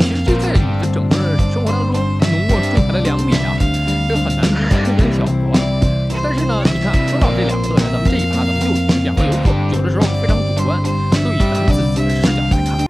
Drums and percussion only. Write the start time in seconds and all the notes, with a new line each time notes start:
0.00 snare, closed hi-hat
0.14 snare
0.28 kick, closed hi-hat
0.42 closed hi-hat
0.55 kick, closed hi-hat
0.83 closed hi-hat
1.11 snare, closed hi-hat
1.39 kick, closed hi-hat
1.66 closed hi-hat
1.94 closed hi-hat
2.22 snare, closed hi-hat
2.49 kick, closed hi-hat
2.63 closed hi-hat
2.77 kick, closed hi-hat
3.05 closed hi-hat
3.19 closed hi-hat
3.32 snare, closed hi-hat
3.60 kick, closed hi-hat
3.74 closed hi-hat
3.88 closed hi-hat
4.16 closed hi-hat
4.30 closed hi-hat
4.43 snare, closed hi-hat
4.71 kick, closed hi-hat
4.85 closed hi-hat
4.99 kick, closed hi-hat
5.27 closed hi-hat
5.54 snare, closed hi-hat
5.82 kick, closed hi-hat
6.10 closed hi-hat
6.38 closed hi-hat
6.65 snare, closed hi-hat
6.80 snare
6.94 kick, closed hi-hat
7.08 closed hi-hat
7.21 kick, closed hi-hat
7.49 closed hi-hat
7.64 closed hi-hat
7.77 snare, closed hi-hat
8.05 kick, closed hi-hat
8.19 closed hi-hat
8.33 closed hi-hat
8.61 closed hi-hat
8.75 closed hi-hat
8.89 snare, closed hi-hat
9.17 kick, closed hi-hat
9.32 closed hi-hat
9.45 kick, closed hi-hat
9.74 closed hi-hat
10.01 snare, closed hi-hat
10.29 kick, closed hi-hat
10.57 closed hi-hat
10.85 closed hi-hat
11.12 snare, closed hi-hat
11.40 kick, closed hi-hat
11.55 closed hi-hat
11.68 kick, closed hi-hat
11.96 closed hi-hat
12.10 closed hi-hat
12.24 snare, closed hi-hat
12.51 kick, closed hi-hat
12.66 closed hi-hat
12.79 closed hi-hat